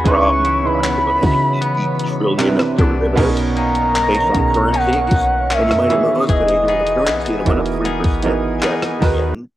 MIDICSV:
0, 0, Header, 1, 7, 480
1, 0, Start_track
1, 0, Key_signature, 5, "major"
1, 0, Tempo, 779221
1, 34, Time_signature, 4, 2, 24, 8
1, 5758, End_track
2, 0, Start_track
2, 0, Title_t, "Soft synth lead"
2, 0, Program_c, 0, 80
2, 43, Note_on_c, 0, 85, 120
2, 402, Note_on_c, 0, 83, 116
2, 411, Note_off_c, 0, 85, 0
2, 1718, Note_off_c, 0, 83, 0
2, 2203, Note_on_c, 0, 82, 127
2, 2927, Note_on_c, 0, 78, 102
2, 2937, Note_off_c, 0, 82, 0
2, 3406, Note_on_c, 0, 76, 103
2, 3415, Note_off_c, 0, 78, 0
2, 3880, Note_off_c, 0, 76, 0
2, 3884, Note_on_c, 0, 75, 89
2, 4815, Note_off_c, 0, 75, 0
2, 5758, End_track
3, 0, Start_track
3, 0, Title_t, "Ambient pad"
3, 0, Program_c, 1, 92
3, 33, Note_on_c, 1, 52, 85
3, 33, Note_on_c, 1, 73, 78
3, 33, Note_on_c, 1, 83, 98
3, 1459, Note_off_c, 1, 73, 0
3, 1472, Note_on_c, 1, 74, 73
3, 1934, Note_off_c, 1, 83, 0
3, 1935, Note_off_c, 1, 52, 0
3, 1948, Note_off_c, 1, 74, 0
3, 1953, Note_on_c, 1, 85, 91
3, 1954, Note_on_c, 1, 70, 81
3, 1954, Note_on_c, 1, 73, 77
3, 3617, Note_off_c, 1, 70, 0
3, 3617, Note_off_c, 1, 73, 0
3, 3617, Note_off_c, 1, 85, 0
3, 3634, Note_on_c, 1, 80, 77
3, 3635, Note_on_c, 1, 68, 83
3, 3635, Note_on_c, 1, 87, 91
3, 5535, Note_off_c, 1, 80, 0
3, 5535, Note_off_c, 1, 87, 0
3, 5555, Note_on_c, 1, 80, 93
3, 5556, Note_on_c, 1, 78, 80
3, 5758, Note_off_c, 1, 68, 0
3, 5758, Note_off_c, 1, 78, 0
3, 5758, Note_off_c, 1, 80, 0
3, 5758, End_track
4, 0, Start_track
4, 0, Title_t, "Grand piano"
4, 0, Program_c, 2, 0
4, 0, Control_c, 2, 64, 127
4, 26, Note_on_c, 2, 49, 105
4, 30, Note_on_c, 2, 61, 92
4, 36, Note_on_c, 2, 63, 89
4, 39, Note_on_c, 2, 64, 92
4, 43, Control_c, 2, 64, 0
4, 44, Note_on_c, 2, 71, 117
4, 138, Control_c, 2, 64, 127
4, 281, Note_off_c, 2, 49, 0
4, 283, Note_off_c, 2, 61, 0
4, 286, Note_off_c, 2, 63, 0
4, 288, Note_off_c, 2, 64, 0
4, 290, Note_off_c, 2, 71, 0
4, 387, Note_on_c, 2, 49, 73
4, 391, Note_on_c, 2, 61, 71
4, 395, Note_on_c, 2, 63, 72
4, 400, Note_on_c, 2, 64, 70
4, 404, Note_on_c, 2, 71, 82
4, 642, Note_off_c, 2, 49, 0
4, 644, Note_off_c, 2, 61, 0
4, 646, Note_off_c, 2, 63, 0
4, 648, Note_off_c, 2, 64, 0
4, 650, Note_off_c, 2, 71, 0
4, 745, Note_on_c, 2, 49, 73
4, 749, Note_on_c, 2, 61, 67
4, 754, Note_on_c, 2, 63, 68
4, 757, Note_on_c, 2, 64, 68
4, 762, Note_on_c, 2, 66, 85
4, 1420, Note_off_c, 2, 49, 0
4, 1421, Note_off_c, 2, 61, 0
4, 1424, Note_off_c, 2, 63, 0
4, 1426, Note_off_c, 2, 64, 0
4, 1428, Note_off_c, 2, 66, 0
4, 1463, Note_on_c, 2, 48, 88
4, 1467, Note_on_c, 2, 60, 85
4, 1472, Note_on_c, 2, 62, 84
4, 1477, Note_on_c, 2, 64, 88
4, 1480, Note_on_c, 2, 70, 78
4, 1482, Control_c, 2, 64, 0
4, 1517, Note_off_c, 2, 70, 0
4, 1521, Note_on_c, 2, 71, 100
4, 1580, Control_c, 2, 64, 127
4, 1853, Note_off_c, 2, 48, 0
4, 1855, Note_off_c, 2, 60, 0
4, 1857, Note_off_c, 2, 62, 0
4, 1860, Note_off_c, 2, 64, 0
4, 1882, Note_off_c, 2, 71, 0
4, 1944, Note_on_c, 2, 47, 118
4, 1949, Note_on_c, 2, 59, 109
4, 1954, Note_on_c, 2, 61, 109
4, 1958, Note_on_c, 2, 63, 112
4, 1962, Control_c, 2, 64, 0
4, 1962, Note_on_c, 2, 70, 127
4, 2063, Control_c, 2, 64, 127
4, 2452, Note_off_c, 2, 47, 0
4, 2454, Note_off_c, 2, 59, 0
4, 2456, Note_off_c, 2, 61, 0
4, 2459, Note_off_c, 2, 63, 0
4, 2460, Note_off_c, 2, 70, 0
4, 2666, Note_on_c, 2, 47, 79
4, 2670, Note_on_c, 2, 59, 65
4, 2675, Note_on_c, 2, 61, 71
4, 2679, Note_on_c, 2, 63, 67
4, 2683, Note_on_c, 2, 68, 78
4, 3340, Note_off_c, 2, 47, 0
4, 3342, Note_off_c, 2, 59, 0
4, 3345, Note_off_c, 2, 61, 0
4, 3347, Note_off_c, 2, 63, 0
4, 3348, Note_off_c, 2, 68, 0
4, 3628, Note_on_c, 2, 52, 77
4, 3632, Note_on_c, 2, 59, 72
4, 3637, Note_on_c, 2, 51, 74
4, 3642, Control_c, 2, 64, 0
4, 3642, Note_on_c, 2, 66, 73
4, 3645, Note_on_c, 2, 68, 90
4, 3747, Control_c, 2, 64, 127
4, 4399, Note_off_c, 2, 52, 0
4, 4401, Note_off_c, 2, 59, 0
4, 4404, Note_off_c, 2, 51, 0
4, 4406, Note_off_c, 2, 66, 0
4, 4407, Note_off_c, 2, 68, 0
4, 4590, Note_on_c, 2, 52, 94
4, 4595, Note_on_c, 2, 59, 86
4, 4598, Note_on_c, 2, 63, 83
4, 4604, Note_on_c, 2, 66, 81
4, 4607, Note_on_c, 2, 70, 95
4, 4927, Note_off_c, 2, 52, 0
4, 4929, Note_off_c, 2, 59, 0
4, 4931, Note_off_c, 2, 63, 0
4, 4934, Note_off_c, 2, 66, 0
4, 4936, Note_off_c, 2, 70, 0
4, 5069, Note_on_c, 2, 52, 88
4, 5073, Note_on_c, 2, 59, 79
4, 5078, Note_on_c, 2, 63, 82
4, 5082, Note_on_c, 2, 66, 80
4, 5086, Note_on_c, 2, 70, 97
4, 5407, Note_off_c, 2, 52, 0
4, 5409, Note_off_c, 2, 59, 0
4, 5411, Note_off_c, 2, 63, 0
4, 5413, Note_off_c, 2, 66, 0
4, 5415, Note_off_c, 2, 70, 0
4, 5546, Note_on_c, 2, 51, 93
4, 5550, Note_on_c, 2, 63, 86
4, 5554, Note_on_c, 2, 66, 82
4, 5560, Note_on_c, 2, 70, 85
4, 5562, Control_c, 2, 64, 0
4, 5564, Note_on_c, 2, 71, 106
4, 5661, Control_c, 2, 64, 127
4, 5758, Note_off_c, 2, 51, 0
4, 5758, Note_off_c, 2, 63, 0
4, 5758, Note_off_c, 2, 66, 0
4, 5758, Note_off_c, 2, 70, 0
4, 5758, Note_off_c, 2, 71, 0
4, 5758, End_track
5, 0, Start_track
5, 0, Title_t, "Clean electric guitar"
5, 0, Program_c, 3, 27
5, 0, Note_on_c, 3, 59, 62
5, 0, Note_on_c, 3, 66, 64
5, 0, Note_on_c, 3, 68, 70
5, 35, Note_on_c, 3, 49, 80
5, 85, Note_off_c, 3, 66, 0
5, 275, Note_on_c, 3, 64, 65
5, 513, Note_off_c, 3, 59, 0
5, 515, Note_on_c, 3, 59, 66
5, 992, Note_off_c, 3, 59, 0
5, 994, Note_on_c, 3, 59, 74
5, 1470, Note_off_c, 3, 49, 0
5, 1472, Note_on_c, 3, 48, 85
5, 1523, Note_off_c, 3, 64, 0
5, 1712, Note_off_c, 3, 59, 0
5, 1712, Note_on_c, 3, 52, 63
5, 1715, Note_on_c, 3, 59, 62
5, 1719, Note_on_c, 3, 62, 69
5, 1737, Note_off_c, 3, 68, 0
5, 1951, Note_off_c, 3, 48, 0
5, 1953, Note_on_c, 3, 47, 83
5, 1954, Note_off_c, 3, 62, 0
5, 1957, Note_on_c, 3, 61, 68
5, 2001, Note_off_c, 3, 52, 0
5, 2194, Note_off_c, 3, 61, 0
5, 2194, Note_on_c, 3, 51, 64
5, 2195, Note_off_c, 3, 59, 0
5, 2197, Note_on_c, 3, 58, 65
5, 2202, Note_on_c, 3, 61, 69
5, 2430, Note_off_c, 3, 51, 0
5, 2432, Note_on_c, 3, 51, 62
5, 2910, Note_off_c, 3, 58, 0
5, 2911, Note_off_c, 3, 51, 0
5, 2913, Note_off_c, 3, 61, 0
5, 2914, Note_on_c, 3, 51, 65
5, 2917, Note_on_c, 3, 58, 65
5, 2921, Note_on_c, 3, 61, 70
5, 3392, Note_off_c, 3, 58, 0
5, 3393, Note_off_c, 3, 51, 0
5, 3395, Note_off_c, 3, 61, 0
5, 3395, Note_on_c, 3, 51, 63
5, 3399, Note_on_c, 3, 58, 63
5, 3402, Note_on_c, 3, 61, 71
5, 3632, Note_off_c, 3, 51, 0
5, 3635, Note_on_c, 3, 52, 79
5, 3682, Note_off_c, 3, 47, 0
5, 3685, Note_off_c, 3, 58, 0
5, 3686, Note_off_c, 3, 61, 0
5, 3867, Note_off_c, 3, 52, 0
5, 3875, Note_on_c, 3, 52, 83
5, 3878, Note_on_c, 3, 68, 70
5, 4115, Note_on_c, 3, 59, 68
5, 4119, Note_on_c, 3, 63, 67
5, 4120, Note_off_c, 3, 68, 0
5, 4123, Note_on_c, 3, 68, 69
5, 4353, Note_off_c, 3, 59, 0
5, 4356, Note_on_c, 3, 59, 64
5, 4832, Note_off_c, 3, 59, 0
5, 4835, Note_off_c, 3, 63, 0
5, 4835, Note_on_c, 3, 59, 68
5, 4838, Note_on_c, 3, 63, 66
5, 4839, Note_off_c, 3, 68, 0
5, 4842, Note_on_c, 3, 68, 68
5, 5311, Note_off_c, 3, 59, 0
5, 5314, Note_on_c, 3, 59, 68
5, 5315, Note_off_c, 3, 63, 0
5, 5317, Note_on_c, 3, 63, 65
5, 5318, Note_off_c, 3, 68, 0
5, 5321, Note_on_c, 3, 68, 70
5, 5555, Note_on_c, 3, 51, 84
5, 5603, Note_off_c, 3, 52, 0
5, 5758, Note_off_c, 3, 51, 0
5, 5758, Note_off_c, 3, 59, 0
5, 5758, Note_off_c, 3, 63, 0
5, 5758, Note_off_c, 3, 68, 0
5, 5758, End_track
6, 0, Start_track
6, 0, Title_t, "808-style bass"
6, 0, Program_c, 4, 38
6, 35, Note_on_c, 4, 37, 104
6, 730, Note_off_c, 4, 37, 0
6, 759, Note_on_c, 4, 49, 104
6, 1452, Note_off_c, 4, 49, 0
6, 1716, Note_on_c, 4, 36, 102
6, 1946, Note_off_c, 4, 36, 0
6, 1956, Note_on_c, 4, 35, 112
6, 2650, Note_off_c, 4, 35, 0
6, 2680, Note_on_c, 4, 35, 102
6, 3138, Note_off_c, 4, 35, 0
6, 3151, Note_on_c, 4, 35, 104
6, 3520, Note_on_c, 4, 42, 99
6, 3530, Note_off_c, 4, 35, 0
6, 3632, Note_off_c, 4, 42, 0
6, 3876, Note_on_c, 4, 28, 105
6, 4355, Note_on_c, 4, 35, 95
6, 4364, Note_off_c, 4, 28, 0
6, 4476, Note_on_c, 4, 28, 93
6, 4485, Note_off_c, 4, 35, 0
6, 4589, Note_off_c, 4, 28, 0
6, 4598, Note_on_c, 4, 28, 106
6, 4942, Note_off_c, 4, 28, 0
6, 4957, Note_on_c, 4, 32, 99
6, 5301, Note_off_c, 4, 32, 0
6, 5557, Note_on_c, 4, 39, 106
6, 5758, Note_off_c, 4, 39, 0
6, 5758, End_track
7, 0, Start_track
7, 0, Title_t, "Drums"
7, 34, Note_on_c, 9, 36, 108
7, 34, Note_on_c, 9, 42, 67
7, 95, Note_off_c, 9, 36, 0
7, 96, Note_off_c, 9, 42, 0
7, 275, Note_on_c, 9, 42, 59
7, 337, Note_off_c, 9, 42, 0
7, 517, Note_on_c, 9, 39, 120
7, 521, Note_on_c, 9, 42, 61
7, 579, Note_off_c, 9, 39, 0
7, 583, Note_off_c, 9, 42, 0
7, 756, Note_on_c, 9, 46, 57
7, 757, Note_on_c, 9, 36, 100
7, 818, Note_off_c, 9, 46, 0
7, 819, Note_off_c, 9, 36, 0
7, 996, Note_on_c, 9, 42, 77
7, 1058, Note_off_c, 9, 42, 0
7, 1228, Note_on_c, 9, 42, 69
7, 1289, Note_off_c, 9, 42, 0
7, 1474, Note_on_c, 9, 39, 109
7, 1480, Note_on_c, 9, 42, 69
7, 1536, Note_off_c, 9, 39, 0
7, 1542, Note_off_c, 9, 42, 0
7, 1597, Note_on_c, 9, 37, 96
7, 1658, Note_off_c, 9, 37, 0
7, 1715, Note_on_c, 9, 36, 90
7, 1717, Note_on_c, 9, 42, 57
7, 1777, Note_off_c, 9, 36, 0
7, 1779, Note_off_c, 9, 42, 0
7, 1954, Note_on_c, 9, 36, 117
7, 1955, Note_on_c, 9, 42, 68
7, 1955, Note_on_c, 9, 49, 102
7, 2016, Note_off_c, 9, 36, 0
7, 2017, Note_off_c, 9, 42, 0
7, 2017, Note_off_c, 9, 49, 0
7, 2075, Note_on_c, 9, 42, 60
7, 2137, Note_off_c, 9, 42, 0
7, 2197, Note_on_c, 9, 42, 47
7, 2259, Note_off_c, 9, 42, 0
7, 2310, Note_on_c, 9, 42, 56
7, 2372, Note_off_c, 9, 42, 0
7, 2438, Note_on_c, 9, 39, 116
7, 2442, Note_on_c, 9, 42, 64
7, 2500, Note_off_c, 9, 39, 0
7, 2503, Note_off_c, 9, 42, 0
7, 2554, Note_on_c, 9, 42, 59
7, 2616, Note_off_c, 9, 42, 0
7, 2677, Note_on_c, 9, 42, 75
7, 2678, Note_on_c, 9, 36, 97
7, 2739, Note_off_c, 9, 42, 0
7, 2740, Note_off_c, 9, 36, 0
7, 2799, Note_on_c, 9, 42, 47
7, 2860, Note_off_c, 9, 42, 0
7, 2919, Note_on_c, 9, 42, 74
7, 2981, Note_off_c, 9, 42, 0
7, 3035, Note_on_c, 9, 42, 50
7, 3097, Note_off_c, 9, 42, 0
7, 3148, Note_on_c, 9, 42, 64
7, 3151, Note_on_c, 9, 36, 84
7, 3209, Note_off_c, 9, 42, 0
7, 3212, Note_off_c, 9, 36, 0
7, 3393, Note_on_c, 9, 39, 102
7, 3400, Note_on_c, 9, 42, 67
7, 3455, Note_off_c, 9, 39, 0
7, 3461, Note_off_c, 9, 42, 0
7, 3516, Note_on_c, 9, 37, 98
7, 3520, Note_on_c, 9, 42, 51
7, 3578, Note_off_c, 9, 37, 0
7, 3581, Note_off_c, 9, 42, 0
7, 3636, Note_on_c, 9, 42, 60
7, 3697, Note_off_c, 9, 42, 0
7, 3874, Note_on_c, 9, 36, 111
7, 3875, Note_on_c, 9, 42, 69
7, 3936, Note_off_c, 9, 36, 0
7, 3936, Note_off_c, 9, 42, 0
7, 3995, Note_on_c, 9, 42, 64
7, 4056, Note_off_c, 9, 42, 0
7, 4116, Note_on_c, 9, 42, 44
7, 4178, Note_off_c, 9, 42, 0
7, 4230, Note_on_c, 9, 42, 56
7, 4291, Note_off_c, 9, 42, 0
7, 4357, Note_on_c, 9, 39, 119
7, 4360, Note_on_c, 9, 42, 64
7, 4418, Note_off_c, 9, 39, 0
7, 4422, Note_off_c, 9, 42, 0
7, 4472, Note_on_c, 9, 42, 59
7, 4534, Note_off_c, 9, 42, 0
7, 4596, Note_on_c, 9, 42, 77
7, 4598, Note_on_c, 9, 36, 96
7, 4658, Note_off_c, 9, 42, 0
7, 4659, Note_off_c, 9, 36, 0
7, 4717, Note_on_c, 9, 42, 45
7, 4778, Note_off_c, 9, 42, 0
7, 4836, Note_on_c, 9, 42, 77
7, 4898, Note_off_c, 9, 42, 0
7, 4953, Note_on_c, 9, 42, 51
7, 4955, Note_on_c, 9, 36, 93
7, 5014, Note_off_c, 9, 42, 0
7, 5016, Note_off_c, 9, 36, 0
7, 5066, Note_on_c, 9, 42, 63
7, 5128, Note_off_c, 9, 42, 0
7, 5312, Note_on_c, 9, 39, 114
7, 5319, Note_on_c, 9, 42, 63
7, 5374, Note_off_c, 9, 39, 0
7, 5380, Note_off_c, 9, 42, 0
7, 5435, Note_on_c, 9, 37, 96
7, 5439, Note_on_c, 9, 42, 52
7, 5497, Note_off_c, 9, 37, 0
7, 5501, Note_off_c, 9, 42, 0
7, 5555, Note_on_c, 9, 36, 99
7, 5556, Note_on_c, 9, 46, 64
7, 5617, Note_off_c, 9, 36, 0
7, 5618, Note_off_c, 9, 46, 0
7, 5758, End_track
0, 0, End_of_file